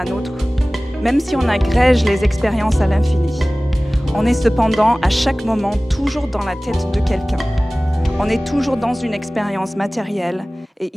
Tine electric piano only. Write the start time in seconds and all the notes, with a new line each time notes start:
Already playing: B2 B3 D#4 G4 A4 C5
1.35 E3 B3
1.39 F#4 G4
1.44 D5
2.70 D3 C4 E4 F#4
2.75 B4
3.37 C#3 C#4 D#4 F4
3.42 C5
4.04 E3 C4 D4 E4
4.08 A4
4.15 B4
5.01 B2 B3 D#4
5.07 G4 A4 B4
5.16 C5
6.39 B5
6.68 E3 B3
6.72 F#4 G4 A5
6.76 D5
6.93 G5
7.05 F#5
7.38 E5
7.60 A5
7.72 F#5
7.93 E3 G5
8.01 B3
8.05 F#4
8.10 G4
8.14 D5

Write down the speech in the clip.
un autre, même si on agrège les expériences à l'infini, on est cependant à chaque moment toujours dans la tête de quelqu'un. On est toujours dans une expérience matérielle et